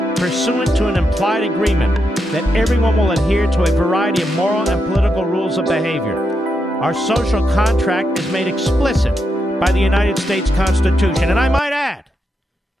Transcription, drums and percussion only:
0, 0, Header, 1, 2, 480
1, 0, Start_track
1, 0, Key_signature, 0, "major"
1, 0, Tempo, 1000000
1, 1518, Time_signature, 4, 2, 24, 8
1, 5562, End_track
2, 0, Start_track
2, 0, Title_t, "Drums"
2, 78, Note_on_c, 9, 42, 73
2, 83, Note_on_c, 9, 38, 125
2, 126, Note_off_c, 9, 42, 0
2, 131, Note_off_c, 9, 38, 0
2, 318, Note_on_c, 9, 42, 61
2, 319, Note_on_c, 9, 36, 91
2, 366, Note_off_c, 9, 42, 0
2, 367, Note_off_c, 9, 36, 0
2, 458, Note_on_c, 9, 36, 104
2, 506, Note_off_c, 9, 36, 0
2, 560, Note_on_c, 9, 42, 58
2, 608, Note_off_c, 9, 42, 0
2, 799, Note_on_c, 9, 42, 80
2, 847, Note_off_c, 9, 42, 0
2, 942, Note_on_c, 9, 37, 93
2, 990, Note_off_c, 9, 37, 0
2, 1039, Note_on_c, 9, 42, 83
2, 1043, Note_on_c, 9, 38, 106
2, 1087, Note_off_c, 9, 42, 0
2, 1091, Note_off_c, 9, 38, 0
2, 1279, Note_on_c, 9, 42, 70
2, 1327, Note_off_c, 9, 42, 0
2, 1518, Note_on_c, 9, 36, 107
2, 1518, Note_on_c, 9, 42, 62
2, 1566, Note_off_c, 9, 36, 0
2, 1566, Note_off_c, 9, 42, 0
2, 1758, Note_on_c, 9, 42, 79
2, 1806, Note_off_c, 9, 42, 0
2, 1997, Note_on_c, 9, 42, 74
2, 2002, Note_on_c, 9, 38, 110
2, 2045, Note_off_c, 9, 42, 0
2, 2050, Note_off_c, 9, 38, 0
2, 2237, Note_on_c, 9, 42, 64
2, 2285, Note_off_c, 9, 42, 0
2, 2377, Note_on_c, 9, 36, 106
2, 2425, Note_off_c, 9, 36, 0
2, 3438, Note_on_c, 9, 36, 113
2, 3438, Note_on_c, 9, 42, 58
2, 3486, Note_off_c, 9, 36, 0
2, 3486, Note_off_c, 9, 42, 0
2, 3678, Note_on_c, 9, 42, 72
2, 3726, Note_off_c, 9, 42, 0
2, 3918, Note_on_c, 9, 42, 74
2, 3923, Note_on_c, 9, 38, 113
2, 3966, Note_off_c, 9, 42, 0
2, 3971, Note_off_c, 9, 38, 0
2, 4158, Note_on_c, 9, 42, 62
2, 4159, Note_on_c, 9, 36, 95
2, 4206, Note_off_c, 9, 42, 0
2, 4207, Note_off_c, 9, 36, 0
2, 4298, Note_on_c, 9, 36, 106
2, 4346, Note_off_c, 9, 36, 0
2, 4400, Note_on_c, 9, 42, 62
2, 4448, Note_off_c, 9, 42, 0
2, 4639, Note_on_c, 9, 42, 81
2, 4687, Note_off_c, 9, 42, 0
2, 4783, Note_on_c, 9, 37, 91
2, 4831, Note_off_c, 9, 37, 0
2, 4879, Note_on_c, 9, 42, 80
2, 4883, Note_on_c, 9, 38, 109
2, 4927, Note_off_c, 9, 42, 0
2, 4931, Note_off_c, 9, 38, 0
2, 5120, Note_on_c, 9, 42, 73
2, 5168, Note_off_c, 9, 42, 0
2, 5359, Note_on_c, 9, 36, 112
2, 5359, Note_on_c, 9, 42, 58
2, 5407, Note_off_c, 9, 36, 0
2, 5407, Note_off_c, 9, 42, 0
2, 5562, End_track
0, 0, End_of_file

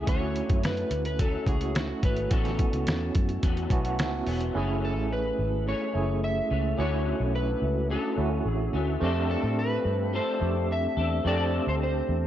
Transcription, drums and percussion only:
0, 0, Header, 1, 2, 480
1, 0, Start_track
1, 0, Tempo, 559180
1, 64, Time_signature, 4, 2, 24, 8
1, 10527, End_track
2, 0, Start_track
2, 0, Title_t, "Drums"
2, 63, Note_on_c, 9, 36, 99
2, 63, Note_on_c, 9, 42, 80
2, 149, Note_off_c, 9, 36, 0
2, 149, Note_off_c, 9, 42, 0
2, 306, Note_on_c, 9, 42, 69
2, 392, Note_off_c, 9, 42, 0
2, 424, Note_on_c, 9, 42, 45
2, 427, Note_on_c, 9, 36, 94
2, 510, Note_off_c, 9, 42, 0
2, 513, Note_off_c, 9, 36, 0
2, 545, Note_on_c, 9, 42, 75
2, 558, Note_on_c, 9, 38, 86
2, 631, Note_off_c, 9, 42, 0
2, 644, Note_off_c, 9, 38, 0
2, 663, Note_on_c, 9, 42, 32
2, 749, Note_off_c, 9, 42, 0
2, 780, Note_on_c, 9, 42, 72
2, 866, Note_off_c, 9, 42, 0
2, 902, Note_on_c, 9, 42, 46
2, 988, Note_off_c, 9, 42, 0
2, 1024, Note_on_c, 9, 42, 76
2, 1025, Note_on_c, 9, 36, 92
2, 1110, Note_off_c, 9, 42, 0
2, 1111, Note_off_c, 9, 36, 0
2, 1258, Note_on_c, 9, 36, 85
2, 1265, Note_on_c, 9, 42, 61
2, 1343, Note_off_c, 9, 36, 0
2, 1351, Note_off_c, 9, 42, 0
2, 1381, Note_on_c, 9, 42, 51
2, 1466, Note_off_c, 9, 42, 0
2, 1504, Note_on_c, 9, 42, 77
2, 1511, Note_on_c, 9, 38, 94
2, 1590, Note_off_c, 9, 42, 0
2, 1597, Note_off_c, 9, 38, 0
2, 1742, Note_on_c, 9, 42, 59
2, 1743, Note_on_c, 9, 36, 87
2, 1828, Note_off_c, 9, 42, 0
2, 1829, Note_off_c, 9, 36, 0
2, 1858, Note_on_c, 9, 42, 47
2, 1944, Note_off_c, 9, 42, 0
2, 1980, Note_on_c, 9, 42, 84
2, 1984, Note_on_c, 9, 36, 98
2, 2066, Note_off_c, 9, 42, 0
2, 2070, Note_off_c, 9, 36, 0
2, 2103, Note_on_c, 9, 42, 33
2, 2113, Note_on_c, 9, 38, 35
2, 2188, Note_off_c, 9, 42, 0
2, 2199, Note_off_c, 9, 38, 0
2, 2222, Note_on_c, 9, 42, 73
2, 2224, Note_on_c, 9, 36, 89
2, 2308, Note_off_c, 9, 42, 0
2, 2310, Note_off_c, 9, 36, 0
2, 2344, Note_on_c, 9, 42, 49
2, 2430, Note_off_c, 9, 42, 0
2, 2462, Note_on_c, 9, 42, 77
2, 2475, Note_on_c, 9, 38, 99
2, 2548, Note_off_c, 9, 42, 0
2, 2561, Note_off_c, 9, 38, 0
2, 2701, Note_on_c, 9, 42, 70
2, 2708, Note_on_c, 9, 36, 83
2, 2787, Note_off_c, 9, 42, 0
2, 2793, Note_off_c, 9, 36, 0
2, 2823, Note_on_c, 9, 42, 45
2, 2908, Note_off_c, 9, 42, 0
2, 2944, Note_on_c, 9, 42, 77
2, 2946, Note_on_c, 9, 36, 81
2, 3030, Note_off_c, 9, 42, 0
2, 3032, Note_off_c, 9, 36, 0
2, 3065, Note_on_c, 9, 42, 32
2, 3151, Note_off_c, 9, 42, 0
2, 3178, Note_on_c, 9, 36, 95
2, 3184, Note_on_c, 9, 42, 64
2, 3264, Note_off_c, 9, 36, 0
2, 3270, Note_off_c, 9, 42, 0
2, 3302, Note_on_c, 9, 42, 52
2, 3388, Note_off_c, 9, 42, 0
2, 3424, Note_on_c, 9, 42, 80
2, 3431, Note_on_c, 9, 38, 93
2, 3510, Note_off_c, 9, 42, 0
2, 3517, Note_off_c, 9, 38, 0
2, 3661, Note_on_c, 9, 46, 43
2, 3747, Note_off_c, 9, 46, 0
2, 3781, Note_on_c, 9, 42, 41
2, 3867, Note_off_c, 9, 42, 0
2, 10527, End_track
0, 0, End_of_file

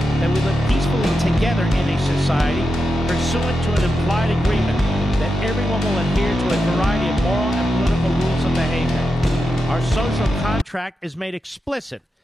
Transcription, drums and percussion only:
0, 0, Header, 1, 2, 480
1, 0, Start_track
1, 0, Tempo, 683371
1, 1693, Time_signature, 4, 2, 24, 8
1, 7456, End_track
2, 0, Start_track
2, 0, Title_t, "Drums"
2, 7, Note_on_c, 9, 51, 74
2, 77, Note_off_c, 9, 51, 0
2, 249, Note_on_c, 9, 51, 91
2, 319, Note_off_c, 9, 51, 0
2, 487, Note_on_c, 9, 36, 106
2, 489, Note_on_c, 9, 51, 76
2, 501, Note_on_c, 9, 38, 33
2, 558, Note_off_c, 9, 36, 0
2, 560, Note_off_c, 9, 51, 0
2, 571, Note_off_c, 9, 38, 0
2, 727, Note_on_c, 9, 51, 100
2, 739, Note_on_c, 9, 38, 106
2, 798, Note_off_c, 9, 51, 0
2, 809, Note_off_c, 9, 38, 0
2, 967, Note_on_c, 9, 36, 95
2, 969, Note_on_c, 9, 51, 60
2, 1037, Note_off_c, 9, 36, 0
2, 1039, Note_off_c, 9, 51, 0
2, 1204, Note_on_c, 9, 51, 79
2, 1207, Note_on_c, 9, 36, 90
2, 1274, Note_off_c, 9, 51, 0
2, 1277, Note_off_c, 9, 36, 0
2, 1445, Note_on_c, 9, 51, 77
2, 1516, Note_off_c, 9, 51, 0
2, 1685, Note_on_c, 9, 51, 83
2, 1687, Note_on_c, 9, 36, 107
2, 1755, Note_off_c, 9, 51, 0
2, 1757, Note_off_c, 9, 36, 0
2, 1923, Note_on_c, 9, 51, 77
2, 1993, Note_off_c, 9, 51, 0
2, 2168, Note_on_c, 9, 51, 93
2, 2238, Note_off_c, 9, 51, 0
2, 2406, Note_on_c, 9, 51, 74
2, 2476, Note_off_c, 9, 51, 0
2, 2644, Note_on_c, 9, 51, 93
2, 2647, Note_on_c, 9, 36, 115
2, 2655, Note_on_c, 9, 38, 114
2, 2714, Note_off_c, 9, 51, 0
2, 2717, Note_off_c, 9, 36, 0
2, 2726, Note_off_c, 9, 38, 0
2, 2884, Note_on_c, 9, 51, 64
2, 2954, Note_off_c, 9, 51, 0
2, 3125, Note_on_c, 9, 51, 79
2, 3126, Note_on_c, 9, 36, 97
2, 3196, Note_off_c, 9, 36, 0
2, 3196, Note_off_c, 9, 51, 0
2, 3366, Note_on_c, 9, 36, 118
2, 3366, Note_on_c, 9, 51, 75
2, 3436, Note_off_c, 9, 36, 0
2, 3436, Note_off_c, 9, 51, 0
2, 3606, Note_on_c, 9, 36, 98
2, 3607, Note_on_c, 9, 51, 88
2, 3677, Note_off_c, 9, 36, 0
2, 3678, Note_off_c, 9, 51, 0
2, 3846, Note_on_c, 9, 51, 72
2, 3916, Note_off_c, 9, 51, 0
2, 4085, Note_on_c, 9, 51, 96
2, 4155, Note_off_c, 9, 51, 0
2, 4325, Note_on_c, 9, 36, 98
2, 4325, Note_on_c, 9, 51, 77
2, 4395, Note_off_c, 9, 36, 0
2, 4395, Note_off_c, 9, 51, 0
2, 4563, Note_on_c, 9, 51, 93
2, 4574, Note_on_c, 9, 38, 101
2, 4633, Note_off_c, 9, 51, 0
2, 4645, Note_off_c, 9, 38, 0
2, 4802, Note_on_c, 9, 51, 71
2, 4804, Note_on_c, 9, 36, 93
2, 4873, Note_off_c, 9, 51, 0
2, 4874, Note_off_c, 9, 36, 0
2, 5043, Note_on_c, 9, 51, 90
2, 5044, Note_on_c, 9, 36, 100
2, 5114, Note_off_c, 9, 51, 0
2, 5115, Note_off_c, 9, 36, 0
2, 5286, Note_on_c, 9, 51, 77
2, 5356, Note_off_c, 9, 51, 0
2, 5526, Note_on_c, 9, 36, 108
2, 5526, Note_on_c, 9, 51, 89
2, 5596, Note_off_c, 9, 51, 0
2, 5597, Note_off_c, 9, 36, 0
2, 5767, Note_on_c, 9, 51, 70
2, 5838, Note_off_c, 9, 51, 0
2, 6006, Note_on_c, 9, 51, 89
2, 6076, Note_off_c, 9, 51, 0
2, 6244, Note_on_c, 9, 51, 73
2, 6314, Note_off_c, 9, 51, 0
2, 6486, Note_on_c, 9, 36, 100
2, 6486, Note_on_c, 9, 51, 89
2, 6497, Note_on_c, 9, 38, 107
2, 6556, Note_off_c, 9, 36, 0
2, 6556, Note_off_c, 9, 51, 0
2, 6568, Note_off_c, 9, 38, 0
2, 6726, Note_on_c, 9, 51, 65
2, 6796, Note_off_c, 9, 51, 0
2, 6966, Note_on_c, 9, 51, 85
2, 6967, Note_on_c, 9, 36, 101
2, 7036, Note_off_c, 9, 51, 0
2, 7037, Note_off_c, 9, 36, 0
2, 7204, Note_on_c, 9, 51, 70
2, 7207, Note_on_c, 9, 36, 107
2, 7274, Note_off_c, 9, 51, 0
2, 7277, Note_off_c, 9, 36, 0
2, 7456, End_track
0, 0, End_of_file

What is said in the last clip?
that we live peacefully together in a society pursuant to an implied agreement that everyone will adhere to a variety of moral and political rules of behavior. Our social contract is made explicit